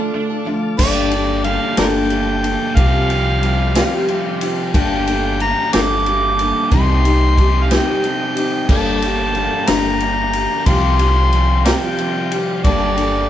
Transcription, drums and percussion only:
0, 0, Header, 1, 2, 480
1, 0, Start_track
1, 0, Key_signature, -2, "minor"
1, 0, Tempo, 658617
1, 579, Time_signature, 6, 3, 24, 8
1, 9691, End_track
2, 0, Start_track
2, 0, Title_t, "Drums"
2, 575, Note_on_c, 9, 49, 127
2, 576, Note_on_c, 9, 36, 109
2, 647, Note_off_c, 9, 49, 0
2, 648, Note_off_c, 9, 36, 0
2, 811, Note_on_c, 9, 51, 76
2, 884, Note_off_c, 9, 51, 0
2, 1051, Note_on_c, 9, 51, 74
2, 1124, Note_off_c, 9, 51, 0
2, 1291, Note_on_c, 9, 51, 105
2, 1296, Note_on_c, 9, 38, 119
2, 1364, Note_off_c, 9, 51, 0
2, 1369, Note_off_c, 9, 38, 0
2, 1532, Note_on_c, 9, 51, 75
2, 1604, Note_off_c, 9, 51, 0
2, 1778, Note_on_c, 9, 51, 74
2, 1851, Note_off_c, 9, 51, 0
2, 2017, Note_on_c, 9, 36, 106
2, 2017, Note_on_c, 9, 51, 105
2, 2090, Note_off_c, 9, 36, 0
2, 2090, Note_off_c, 9, 51, 0
2, 2258, Note_on_c, 9, 51, 71
2, 2331, Note_off_c, 9, 51, 0
2, 2498, Note_on_c, 9, 51, 74
2, 2570, Note_off_c, 9, 51, 0
2, 2735, Note_on_c, 9, 51, 105
2, 2740, Note_on_c, 9, 38, 120
2, 2808, Note_off_c, 9, 51, 0
2, 2813, Note_off_c, 9, 38, 0
2, 2976, Note_on_c, 9, 51, 72
2, 3049, Note_off_c, 9, 51, 0
2, 3214, Note_on_c, 9, 51, 82
2, 3287, Note_off_c, 9, 51, 0
2, 3457, Note_on_c, 9, 36, 116
2, 3458, Note_on_c, 9, 51, 108
2, 3530, Note_off_c, 9, 36, 0
2, 3531, Note_off_c, 9, 51, 0
2, 3698, Note_on_c, 9, 51, 79
2, 3770, Note_off_c, 9, 51, 0
2, 3936, Note_on_c, 9, 51, 80
2, 4009, Note_off_c, 9, 51, 0
2, 4176, Note_on_c, 9, 51, 114
2, 4181, Note_on_c, 9, 38, 124
2, 4249, Note_off_c, 9, 51, 0
2, 4254, Note_off_c, 9, 38, 0
2, 4417, Note_on_c, 9, 51, 75
2, 4490, Note_off_c, 9, 51, 0
2, 4656, Note_on_c, 9, 51, 79
2, 4729, Note_off_c, 9, 51, 0
2, 4894, Note_on_c, 9, 51, 101
2, 4895, Note_on_c, 9, 36, 121
2, 4967, Note_off_c, 9, 51, 0
2, 4968, Note_off_c, 9, 36, 0
2, 5138, Note_on_c, 9, 51, 74
2, 5211, Note_off_c, 9, 51, 0
2, 5376, Note_on_c, 9, 36, 83
2, 5379, Note_on_c, 9, 51, 74
2, 5449, Note_off_c, 9, 36, 0
2, 5452, Note_off_c, 9, 51, 0
2, 5617, Note_on_c, 9, 51, 104
2, 5622, Note_on_c, 9, 38, 119
2, 5690, Note_off_c, 9, 51, 0
2, 5695, Note_off_c, 9, 38, 0
2, 5857, Note_on_c, 9, 51, 69
2, 5930, Note_off_c, 9, 51, 0
2, 6097, Note_on_c, 9, 51, 72
2, 6170, Note_off_c, 9, 51, 0
2, 6333, Note_on_c, 9, 36, 112
2, 6333, Note_on_c, 9, 57, 96
2, 6406, Note_off_c, 9, 36, 0
2, 6406, Note_off_c, 9, 57, 0
2, 6576, Note_on_c, 9, 51, 73
2, 6648, Note_off_c, 9, 51, 0
2, 6812, Note_on_c, 9, 51, 72
2, 6885, Note_off_c, 9, 51, 0
2, 7050, Note_on_c, 9, 51, 112
2, 7055, Note_on_c, 9, 38, 126
2, 7123, Note_off_c, 9, 51, 0
2, 7128, Note_off_c, 9, 38, 0
2, 7291, Note_on_c, 9, 51, 77
2, 7363, Note_off_c, 9, 51, 0
2, 7531, Note_on_c, 9, 51, 82
2, 7604, Note_off_c, 9, 51, 0
2, 7770, Note_on_c, 9, 51, 104
2, 7773, Note_on_c, 9, 36, 117
2, 7843, Note_off_c, 9, 51, 0
2, 7845, Note_off_c, 9, 36, 0
2, 8011, Note_on_c, 9, 51, 76
2, 8084, Note_off_c, 9, 51, 0
2, 8253, Note_on_c, 9, 51, 78
2, 8326, Note_off_c, 9, 51, 0
2, 8493, Note_on_c, 9, 51, 113
2, 8498, Note_on_c, 9, 38, 124
2, 8566, Note_off_c, 9, 51, 0
2, 8571, Note_off_c, 9, 38, 0
2, 8734, Note_on_c, 9, 51, 74
2, 8807, Note_off_c, 9, 51, 0
2, 8975, Note_on_c, 9, 51, 86
2, 9048, Note_off_c, 9, 51, 0
2, 9215, Note_on_c, 9, 36, 118
2, 9215, Note_on_c, 9, 51, 102
2, 9288, Note_off_c, 9, 36, 0
2, 9288, Note_off_c, 9, 51, 0
2, 9456, Note_on_c, 9, 51, 75
2, 9529, Note_off_c, 9, 51, 0
2, 9691, End_track
0, 0, End_of_file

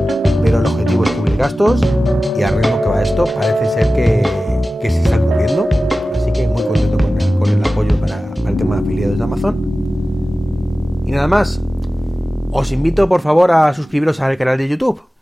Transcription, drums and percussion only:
0, 0, Header, 1, 2, 480
1, 0, Start_track
1, 0, Tempo, 794702
1, 1103, Time_signature, 4, 2, 24, 8
1, 2550, Tempo, 841515
1, 3990, Tempo, 899550
1, 4950, Tempo, 928793
1, 8062, End_track
2, 0, Start_track
2, 0, Title_t, "Drums"
2, 56, Note_on_c, 9, 42, 46
2, 117, Note_off_c, 9, 42, 0
2, 152, Note_on_c, 9, 36, 74
2, 156, Note_on_c, 9, 42, 80
2, 212, Note_off_c, 9, 36, 0
2, 216, Note_off_c, 9, 42, 0
2, 280, Note_on_c, 9, 42, 32
2, 284, Note_on_c, 9, 36, 76
2, 341, Note_off_c, 9, 42, 0
2, 344, Note_off_c, 9, 36, 0
2, 397, Note_on_c, 9, 42, 61
2, 457, Note_off_c, 9, 42, 0
2, 531, Note_on_c, 9, 42, 43
2, 542, Note_on_c, 9, 37, 32
2, 591, Note_off_c, 9, 42, 0
2, 602, Note_off_c, 9, 37, 0
2, 635, Note_on_c, 9, 42, 77
2, 642, Note_on_c, 9, 37, 95
2, 695, Note_off_c, 9, 42, 0
2, 703, Note_off_c, 9, 37, 0
2, 767, Note_on_c, 9, 36, 81
2, 828, Note_off_c, 9, 36, 0
2, 864, Note_on_c, 9, 42, 45
2, 924, Note_off_c, 9, 42, 0
2, 1012, Note_on_c, 9, 42, 32
2, 1072, Note_off_c, 9, 42, 0
2, 1104, Note_on_c, 9, 36, 90
2, 1111, Note_on_c, 9, 42, 54
2, 1165, Note_off_c, 9, 36, 0
2, 1172, Note_off_c, 9, 42, 0
2, 1242, Note_on_c, 9, 42, 29
2, 1302, Note_off_c, 9, 42, 0
2, 1345, Note_on_c, 9, 42, 55
2, 1406, Note_off_c, 9, 42, 0
2, 1490, Note_on_c, 9, 42, 46
2, 1550, Note_off_c, 9, 42, 0
2, 1589, Note_on_c, 9, 42, 69
2, 1596, Note_on_c, 9, 37, 93
2, 1650, Note_off_c, 9, 42, 0
2, 1656, Note_off_c, 9, 37, 0
2, 1841, Note_on_c, 9, 42, 61
2, 1901, Note_off_c, 9, 42, 0
2, 1966, Note_on_c, 9, 42, 41
2, 1980, Note_on_c, 9, 37, 33
2, 2027, Note_off_c, 9, 42, 0
2, 2040, Note_off_c, 9, 37, 0
2, 2067, Note_on_c, 9, 42, 71
2, 2128, Note_off_c, 9, 42, 0
2, 2200, Note_on_c, 9, 42, 26
2, 2260, Note_off_c, 9, 42, 0
2, 2304, Note_on_c, 9, 36, 75
2, 2314, Note_on_c, 9, 42, 62
2, 2364, Note_off_c, 9, 36, 0
2, 2374, Note_off_c, 9, 42, 0
2, 2452, Note_on_c, 9, 42, 44
2, 2455, Note_on_c, 9, 36, 77
2, 2463, Note_on_c, 9, 37, 29
2, 2512, Note_off_c, 9, 42, 0
2, 2515, Note_off_c, 9, 36, 0
2, 2523, Note_off_c, 9, 37, 0
2, 2558, Note_on_c, 9, 42, 76
2, 2565, Note_on_c, 9, 37, 92
2, 2615, Note_off_c, 9, 42, 0
2, 2622, Note_off_c, 9, 37, 0
2, 2784, Note_on_c, 9, 42, 44
2, 2841, Note_off_c, 9, 42, 0
2, 2929, Note_on_c, 9, 42, 32
2, 2986, Note_off_c, 9, 42, 0
2, 3023, Note_on_c, 9, 36, 90
2, 3030, Note_on_c, 9, 42, 54
2, 3080, Note_off_c, 9, 36, 0
2, 3087, Note_off_c, 9, 42, 0
2, 3265, Note_on_c, 9, 42, 57
2, 3322, Note_off_c, 9, 42, 0
2, 3400, Note_on_c, 9, 36, 66
2, 3407, Note_on_c, 9, 42, 45
2, 3457, Note_off_c, 9, 36, 0
2, 3464, Note_off_c, 9, 42, 0
2, 3508, Note_on_c, 9, 42, 64
2, 3514, Note_on_c, 9, 37, 89
2, 3565, Note_off_c, 9, 42, 0
2, 3571, Note_off_c, 9, 37, 0
2, 3644, Note_on_c, 9, 42, 31
2, 3701, Note_off_c, 9, 42, 0
2, 3761, Note_on_c, 9, 42, 54
2, 3818, Note_off_c, 9, 42, 0
2, 3889, Note_on_c, 9, 42, 43
2, 3946, Note_off_c, 9, 42, 0
2, 3993, Note_on_c, 9, 36, 66
2, 3996, Note_on_c, 9, 42, 68
2, 4047, Note_off_c, 9, 36, 0
2, 4049, Note_off_c, 9, 42, 0
2, 4122, Note_on_c, 9, 36, 69
2, 4176, Note_off_c, 9, 36, 0
2, 4232, Note_on_c, 9, 42, 62
2, 4285, Note_off_c, 9, 42, 0
2, 4364, Note_on_c, 9, 42, 39
2, 4374, Note_on_c, 9, 37, 28
2, 4418, Note_off_c, 9, 42, 0
2, 4427, Note_off_c, 9, 37, 0
2, 4467, Note_on_c, 9, 42, 66
2, 4474, Note_on_c, 9, 37, 82
2, 4521, Note_off_c, 9, 42, 0
2, 4527, Note_off_c, 9, 37, 0
2, 4604, Note_on_c, 9, 36, 72
2, 4657, Note_off_c, 9, 36, 0
2, 4697, Note_on_c, 9, 42, 47
2, 4751, Note_off_c, 9, 42, 0
2, 4848, Note_on_c, 9, 42, 32
2, 4902, Note_off_c, 9, 42, 0
2, 8062, End_track
0, 0, End_of_file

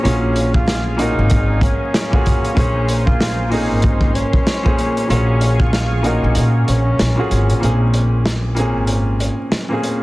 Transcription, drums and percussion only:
0, 0, Header, 1, 2, 480
1, 0, Start_track
1, 0, Key_signature, -5, "minor"
1, 0, Tempo, 631579
1, 32, Time_signature, 4, 2, 24, 8
1, 7616, End_track
2, 0, Start_track
2, 0, Title_t, "Drums"
2, 39, Note_on_c, 9, 42, 84
2, 115, Note_off_c, 9, 42, 0
2, 272, Note_on_c, 9, 42, 78
2, 348, Note_off_c, 9, 42, 0
2, 413, Note_on_c, 9, 36, 92
2, 489, Note_off_c, 9, 36, 0
2, 514, Note_on_c, 9, 38, 119
2, 523, Note_on_c, 9, 42, 92
2, 590, Note_off_c, 9, 38, 0
2, 599, Note_off_c, 9, 42, 0
2, 751, Note_on_c, 9, 42, 74
2, 827, Note_off_c, 9, 42, 0
2, 985, Note_on_c, 9, 42, 92
2, 997, Note_on_c, 9, 36, 93
2, 1061, Note_off_c, 9, 42, 0
2, 1073, Note_off_c, 9, 36, 0
2, 1226, Note_on_c, 9, 36, 94
2, 1237, Note_on_c, 9, 42, 79
2, 1302, Note_off_c, 9, 36, 0
2, 1313, Note_off_c, 9, 42, 0
2, 1476, Note_on_c, 9, 38, 116
2, 1477, Note_on_c, 9, 42, 98
2, 1552, Note_off_c, 9, 38, 0
2, 1553, Note_off_c, 9, 42, 0
2, 1620, Note_on_c, 9, 36, 100
2, 1696, Note_off_c, 9, 36, 0
2, 1717, Note_on_c, 9, 42, 75
2, 1724, Note_on_c, 9, 36, 88
2, 1793, Note_off_c, 9, 42, 0
2, 1800, Note_off_c, 9, 36, 0
2, 1859, Note_on_c, 9, 42, 54
2, 1935, Note_off_c, 9, 42, 0
2, 1952, Note_on_c, 9, 36, 116
2, 1960, Note_on_c, 9, 42, 80
2, 2028, Note_off_c, 9, 36, 0
2, 2036, Note_off_c, 9, 42, 0
2, 2193, Note_on_c, 9, 42, 78
2, 2269, Note_off_c, 9, 42, 0
2, 2334, Note_on_c, 9, 36, 94
2, 2410, Note_off_c, 9, 36, 0
2, 2435, Note_on_c, 9, 38, 121
2, 2444, Note_on_c, 9, 42, 93
2, 2511, Note_off_c, 9, 38, 0
2, 2520, Note_off_c, 9, 42, 0
2, 2672, Note_on_c, 9, 46, 51
2, 2748, Note_off_c, 9, 46, 0
2, 2905, Note_on_c, 9, 42, 91
2, 2917, Note_on_c, 9, 36, 94
2, 2981, Note_off_c, 9, 42, 0
2, 2993, Note_off_c, 9, 36, 0
2, 3046, Note_on_c, 9, 36, 93
2, 3122, Note_off_c, 9, 36, 0
2, 3156, Note_on_c, 9, 42, 76
2, 3232, Note_off_c, 9, 42, 0
2, 3294, Note_on_c, 9, 36, 92
2, 3370, Note_off_c, 9, 36, 0
2, 3395, Note_on_c, 9, 38, 116
2, 3396, Note_on_c, 9, 42, 98
2, 3471, Note_off_c, 9, 38, 0
2, 3472, Note_off_c, 9, 42, 0
2, 3539, Note_on_c, 9, 36, 100
2, 3615, Note_off_c, 9, 36, 0
2, 3637, Note_on_c, 9, 42, 77
2, 3713, Note_off_c, 9, 42, 0
2, 3778, Note_on_c, 9, 42, 52
2, 3854, Note_off_c, 9, 42, 0
2, 3879, Note_on_c, 9, 42, 82
2, 3955, Note_off_c, 9, 42, 0
2, 4112, Note_on_c, 9, 42, 77
2, 4188, Note_off_c, 9, 42, 0
2, 4254, Note_on_c, 9, 36, 91
2, 4330, Note_off_c, 9, 36, 0
2, 4355, Note_on_c, 9, 38, 121
2, 4363, Note_on_c, 9, 42, 92
2, 4431, Note_off_c, 9, 38, 0
2, 4439, Note_off_c, 9, 42, 0
2, 4591, Note_on_c, 9, 42, 74
2, 4667, Note_off_c, 9, 42, 0
2, 4826, Note_on_c, 9, 42, 94
2, 4902, Note_off_c, 9, 42, 0
2, 5076, Note_on_c, 9, 42, 78
2, 5152, Note_off_c, 9, 42, 0
2, 5315, Note_on_c, 9, 38, 125
2, 5316, Note_on_c, 9, 42, 97
2, 5391, Note_off_c, 9, 38, 0
2, 5392, Note_off_c, 9, 42, 0
2, 5556, Note_on_c, 9, 42, 76
2, 5632, Note_off_c, 9, 42, 0
2, 5697, Note_on_c, 9, 42, 55
2, 5773, Note_off_c, 9, 42, 0
2, 5799, Note_on_c, 9, 42, 78
2, 5875, Note_off_c, 9, 42, 0
2, 6032, Note_on_c, 9, 42, 77
2, 6108, Note_off_c, 9, 42, 0
2, 6274, Note_on_c, 9, 38, 118
2, 6282, Note_on_c, 9, 42, 85
2, 6350, Note_off_c, 9, 38, 0
2, 6358, Note_off_c, 9, 42, 0
2, 6510, Note_on_c, 9, 42, 69
2, 6586, Note_off_c, 9, 42, 0
2, 6744, Note_on_c, 9, 42, 86
2, 6820, Note_off_c, 9, 42, 0
2, 6994, Note_on_c, 9, 42, 72
2, 7070, Note_off_c, 9, 42, 0
2, 7233, Note_on_c, 9, 38, 119
2, 7234, Note_on_c, 9, 42, 94
2, 7309, Note_off_c, 9, 38, 0
2, 7310, Note_off_c, 9, 42, 0
2, 7474, Note_on_c, 9, 42, 74
2, 7550, Note_off_c, 9, 42, 0
2, 7616, End_track
0, 0, End_of_file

